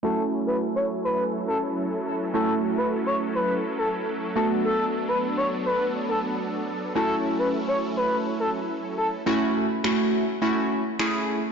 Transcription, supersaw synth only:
\new Staff \with { instrumentName = "Supersaw synth" } { \time 4/4 \key fis \minor \tempo 4 = 104 << { <fis a'>1~ | <fis a'>1~ | <fis a'>1~ | <fis a'>1 |
r1 | } \\ { <cis' e'>1~ | <cis' e'>2.~ <cis' e'>8 <b d'>8~ | <b d'>1 | <cis' e'>1 |
r1 | } >> }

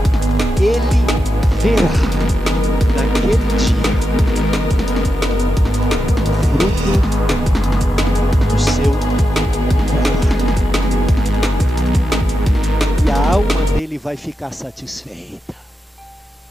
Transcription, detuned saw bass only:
\new Staff \with { instrumentName = "Detuned saw bass" } { \clef bass \time 4/4 \key gis \minor \tempo 4 = 174 gis,,4. b,,4. gis,,4 | r4. fis,,2~ fis,,8 | gis,,4. gis,,4. gis,,4 | gis,,4. r2 r8 |
gis,,4. gis,,8 gis,,4 dis,,4 | gis,,4. fis,,2~ fis,,8 | gis,,4. gis,,4. gis,,4 | gis,,4. fis,,2~ fis,,8 |
gis,,4. b,,4. gis,,4 | gis,,4. fis,,2~ fis,,8 | }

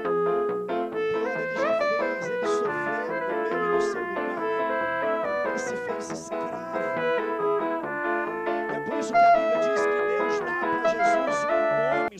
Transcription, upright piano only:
\new Staff \with { instrumentName = "Upright piano" } { \time 2/4 \tempo 4 = 139 r8 <a c' f'>16 r8. <a c' f'>16 r16 | r8 <a c' e'>16 r8. <a c' e'>16 r16 | r8 <gis b e'>16 r8. <gis b e'>16 r16 | r8 <a d' f'>16 r8. <a d' f'>16 r16 |
r8 <a c' f'>16 r8. <a c' d'>16 r16 | r8 <a c' e'>16 r8. <a c' d'>16 r16 | r8 <gis b e'>16 r8. <gis b e'>16 r16 | r8 <gis b e'>16 r8. <gis b e'>16 r16 |
r8 <gis b e'>16 r8. <gis b e'>16 r16 | r8 <a d' f'>16 r8. <a d' f'>16 r16 | r8 <a d' e'>16 r8. <a d' e'>16 r16 | r8 <gis b e'>16 r8. <gis b e'>16 r16 |
r8 <gis b e'>16 r8. <gis b e'>16 r16 | r8 <a d' f'>16 r8. <a d' f'>16 r16 | }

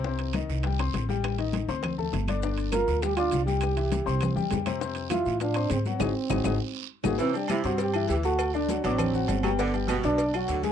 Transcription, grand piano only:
\new Staff \with { instrumentName = "Grand piano" } { \time 4/4 \key c \dorian \tempo 4 = 201 <c c' c''>4 <ees ees' ees''>4 <g g' g''>8 <c' c'' c'''>4 <g g' g''>8~ | <g g' g''>8 <ees ees' ees''>4 <c' c'' c'''>4 <a a' a''>4 <d d' d''>8 | <d d' d''>4 <f f' f''>4 <g g' g''>8 <d' d'' d'''>4 <g g' g''>8~ | <g g' g''>8 <e e' e''>4 <c' c'' c'''>4 <g g' g''>4 <c c' c''>8 |
<c c' c''>4 <e e' e''>4 <f f' f''>8 <c' c'' c'''>4 <fis fis' fis''>8 | <ees' ges' aes'>8 r8 <ees' ges' aes'>8 <ees' ges' aes'>8 r4. <ees' ges' aes'>8 | <c c' c''>8 <g g' g''>4 <c' c'' c'''>4 <e e' e''>4 <a a' a''>8~ | <a a' a''>8 <d d' d''>8 <fis fis' fis''>8 <d' d'' d'''>4 <fis fis' fis''>4 <g g' g''>8 |
<d d' d''>8 <g g' g''>4 <d' d'' d'''>4 <fis fis' fis''>4 <aes aes' aes''>8 | }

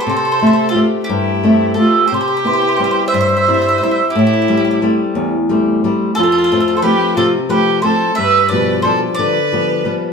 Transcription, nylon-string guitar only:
\new Staff \with { instrumentName = "Nylon-string guitar" } { \time 6/8 \key c \major \tempo 4. = 59 c8 <a c' e''>8 <a c' g'>8 g,8 <a c' e''>8 <a c' g'>8 | c8 <b c' e'>8 <g c' e'>8 g,8 <g c' e'>8 <c' e'>8 | a,8 <g a c'>8 <g a c'>8 e,8 <g a c'>8 <g a c'>8 | f,8 <f a c'>8 <f a c'>8 c8 <f a c'>8 <f a c'>8 |
g,8 <b, f g>8 <f g d'>8 d8 <f g b>8 <f g b>8 | }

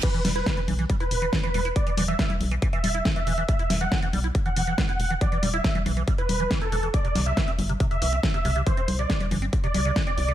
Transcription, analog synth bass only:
\new Staff \with { instrumentName = "Analog synth bass" } { \clef bass \time 4/4 \key e \minor \tempo 4 = 139 r8 e,,8 r8 b,,8 r8 e,,8 r8 e,,8 | r8 e,,8 r8 b,,8 r8 e,,8 r8 e,,8 | r8 e,,8 r8 b,,8 r8 e,,8 r8 e,,8 | r8 e,,8 r8 b,,8 r8 e,,8 r8 e,,8 |
r8 c,8 r8 g,,8 r8 c,8 r8 c,8 | r8 c,8 r8 g,,8 r8 c,8 r8 c,8 | }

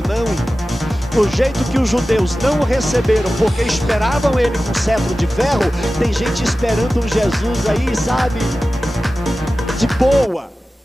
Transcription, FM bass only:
\new Staff \with { instrumentName = "FM bass" } { \clef bass \time 4/4 \key bes \minor \tempo 4 = 140 r8 bes,,16 bes,,16 r8 bes,,16 bes,,16 r8 bes,,16 bes,,16 r8 bes,,16 bes,,16 | r8 bes,,16 bes,,16 r8 bes,,16 bes,,16 r8 aes,,16 bes,,16 r8 bes,,16 bes,,16 | r8 bes,,16 bes,,16 r8 bes,,16 bes,,16 r8 bes,,16 bes,,16 r8 bes,,16 bes,,16 | r8 bes,,16 bes,,16 r8 bes,,16 bes,,16 r8 bes,,16 bes,,16 r8 bes,,16 bes,,16 |
r8 bes,,16 bes,,16 r8 bes,,16 bes,,16 r8 bes,,16 bes,,16 r8 bes,,16 bes,,16 | r8 bes,,16 bes,,16 r8 bes,,16 bes,,16 r8 aes,,16 bes,,16 r8 bes,,16 bes,,16 | }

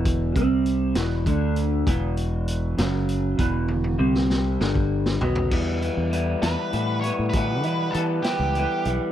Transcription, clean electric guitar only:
\new Staff \with { instrumentName = "Clean electric guitar" } { \clef bass \time 6/8 \key e \minor \tempo 4. = 66 <e, b, e>8 <c g c'>4 <e, b, e>8 <d a d'>4 | <e, b, e>4. <fis, cis fis>4 <e, b, e>8~ | <e, b, e>8 <c g c'>4 <g, d g>4 <b, fis b>8 | <e, b, e g b e'>8 <e g b e'>8 <e g b e'>8 <e g b e'>8 <e g b e'>8 <e g b e'>8 |
<e, b, e g b e'>8 <e g b e'>8 <e g b e'>8 <e g b e'>8 <e g b e'>8 <e g b e'>8 | }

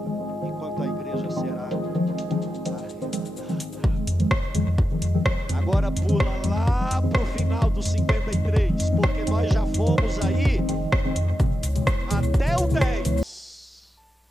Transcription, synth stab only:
\new Staff \with { instrumentName = "Synth stab" } { \clef bass \time 4/4 \key f \minor \tempo 4 = 127 <ees f aes c'>8 r16 <ees f aes c'>8 r16 <ees f aes c'>8 r16 <ees f aes c'>8 <ees f aes c'>8 r16 <ees f aes c'>8 | <ees f aes c'>8 r16 <ees f aes c'>8 r16 <ees f aes c'>8 r16 <ees f aes c'>16 <ees f aes c'>8 r16 <ees f aes c'>8 r16 | <ees f aes c'>8 r16 <ees f aes c'>8 r16 <ees f aes c'>8 r16 <ees f aes c'>8 <ees f aes c'>8 r16 <ees f aes c'>8 | <ees f aes c'>8 r16 <ees f aes c'>8 r16 <ees f aes c'>8 r16 <ees f aes c'>8 <ees f aes c'>8 r16 <ees f aes c'>8 |
<ees f aes c'>8 r16 <ees f aes c'>8 r16 <ees f aes c'>8 r16 <ees f aes c'>8 <ees f aes c'>8 r16 <ees f aes c'>8 | <ees f aes c'>8 r16 <ees f aes c'>8 r16 <ees f aes c'>8 r16 <ees f aes c'>16 <ees f aes c'>8 r16 <ees f aes c'>8 r16 | <ces des fes aes>8 r16 <ces des fes aes>8 r16 <ces des fes aes>8 r16 <ces des fes aes>8 <ces des fes aes>8 r16 <ces des fes aes>8 | }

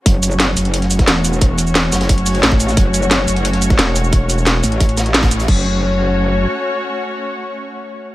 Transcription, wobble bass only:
\new Staff \with { instrumentName = "Wobble bass" } { \clef bass \time 4/4 \key fis \minor \tempo 4 = 177 fis,,4. fis,,4. e,,4~ | e,,4. fis,,4. a,,4 | fis,,4. fis,,4. r4 | r4. a,,2~ a,,8 |
fis,,2. r4 | r1 | }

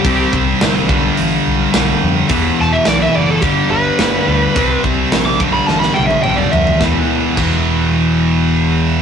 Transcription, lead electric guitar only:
\new Staff \with { instrumentName = "Lead electric guitar" } { \time 4/4 \key e \minor \tempo 4 = 106 g'8 r2. r8 | r8 a''16 e''16 d''16 e''16 d''16 a'16 g'8 b'4.~ | b'8 r8. d'''16 r16 b''16 a''16 b''16 g''16 e''16 g''16 d''16 e''8 | r1 | }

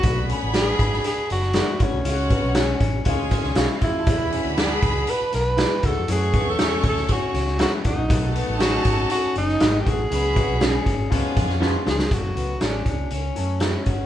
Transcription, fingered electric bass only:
\new Staff \with { instrumentName = "Fingered electric bass" } { \clef bass \time 4/4 \key fis \minor \tempo 4 = 119 b,,8. a,,8. gis,,8 r8 fis,,8. r16 gis,,16 bis,,16 | cis,8. b,,8. a,,8 cis,16 d,16 r16 cis,16 b,,16 r16 dis,8 | e,8. d,8. cis,8 r8 b,,8. r16 cis,16 eis,16 | fis,8. e,8. d,8 r8 cis,8. r16 d,16 ais,,16 |
b,,8. a,,8. gis,,8 r8 fis,,8 gis,,8 a,,8 | cis,8. b,,8. gis,,8 cis,16 r16 eis,4 cis,8 | fis,,8 cis,8 a,,8 cis,8 cis,8 fis,4 g,,8 | }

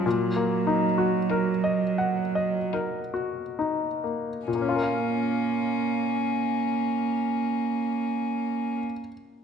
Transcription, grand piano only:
\new Staff \with { instrumentName = "Grand piano" } { \time 3/4 \key bes \minor \tempo 4 = 37 bes,16 bes16 ees'16 ges'16 bes'16 ees''16 ges''16 ees''16 bes'16 ges'16 ees'16 bes16 | <bes, bes des' f' bes' f''>2. | }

